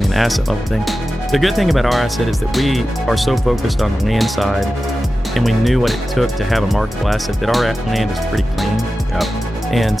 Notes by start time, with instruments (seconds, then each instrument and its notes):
Already playing: string section E3 G#3 F#4
0.04 detuned saw bass E1, supersaw synth E4 B4 D#5 F#5 G#5, string section D#5, kick, closed hi-hat, crash
0.25 closed hi-hat
0.36 kick
0.46 closed hi-hat
0.67 kick, closed hi-hat
0.77 detuned saw bass E1, supersaw synth E4 B4 D#5 F#5 G#5, marimba G#5
0.87 marimba G#5, snare, closed hi-hat
1.08 closed hi-hat
1.19 marimba F#5
1.29 marimba F#5, closed hi-hat
1.50 detuned saw bass E1, supersaw synth E4 B4 D#5 F#5 G#5, marimba E5, closed hi-hat
1.55 closed hi-hat
1.71 detuned saw bass A1, string section C#3 A3 B3 G#5, supersaw synth A3 A4 B4 C#5 G#5, kick, closed hi-hat
1.92 marimba G#5, snare, closed hi-hat
2.12 closed hi-hat
2.33 kick, closed hi-hat
2.44 detuned saw bass A1, supersaw synth A3 A4 B4 C#5 G#5, marimba G#5
2.54 snare, closed hi-hat
2.75 closed hi-hat
2.96 marimba F#5, closed hi-hat
3.17 detuned saw bass A2, supersaw synth A3 A4 B4 C#5 G#5, marimba F#5, kick, closed hi-hat
3.22 closed hi-hat
3.28 marimba F#5
3.37 detuned saw bass C#2, string section D3 F4, supersaw synth C#4 G#4 B4 D5 F5, kick, closed hi-hat
3.58 closed hi-hat
3.69 kick
3.79 closed hi-hat
4.00 kick, closed hi-hat
4.11 detuned saw bass C#2, supersaw synth C#4 G#4 B4 D5 F5, marimba G#5
4.21 marimba G#5, snare, closed hi-hat
4.42 closed hi-hat
4.53 marimba F5
4.62 marimba F5, closed hi-hat
4.83 detuned saw bass C#2, supersaw synth C#4 G#4 B4 D5 F5, marimba F5, closed hi-hat
4.89 closed hi-hat
5.04 detuned saw bass F#1, string section E3 G#3 A3 F#4, supersaw synth F#4 C#5 E5 G#5 A5, kick, closed hi-hat
5.25 snare, closed hi-hat
5.46 marimba C#5, closed hi-hat
5.57 marimba C#5
5.67 kick, closed hi-hat
5.78 detuned saw bass F#1, supersaw synth F#4 C#5 E5 G#5 A5
5.87 snare, closed hi-hat
6.08 marimba C#5, closed hi-hat
6.19 marimba C#5
6.29 closed hi-hat
6.50 detuned saw bass F#2, supersaw synth F#4 C#5 E5 G#5 A5, marimba C#5, kick, closed hi-hat
6.55 closed hi-hat
6.71 detuned saw bass E1, string section E3 D#5, supersaw synth E4 B4 D#5 F#5 G#5, kick, closed hi-hat
6.92 closed hi-hat
7.03 kick
7.12 closed hi-hat
7.33 kick, closed hi-hat
7.44 detuned saw bass E1, supersaw synth E4 B4 D#5 F#5 G#5, marimba G#5
7.54 marimba G#5, snare, closed hi-hat
7.75 closed hi-hat
7.86 marimba F#5
7.96 closed hi-hat
8.17 detuned saw bass E1, supersaw synth E4 B4 D#5 F#5 G#5, marimba E5, closed hi-hat
8.22 closed hi-hat
8.37 detuned saw bass A1, string section C#3 A3 B3 G#5, supersaw synth A3 A4 B4 C#5 G#5, kick, closed hi-hat
8.58 marimba G#5, snare, closed hi-hat
8.79 closed hi-hat
9.00 kick, closed hi-hat
9.11 detuned saw bass A1, supersaw synth A3 A4 B4 C#5 G#5, marimba G#5
9.21 snare, closed hi-hat
9.42 closed hi-hat
9.62 marimba F#5, closed hi-hat
9.83 detuned saw bass A1, supersaw synth A3 A4 B4 C#5 G#5, marimba F#5, kick, closed hi-hat
9.89 closed hi-hat
9.94 marimba F#5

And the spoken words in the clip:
be an asset level thing. The good thing about our asset is that we are so focused on the land side and we knew what it took to have a marketable asset that our land is pretty clean. Yep. And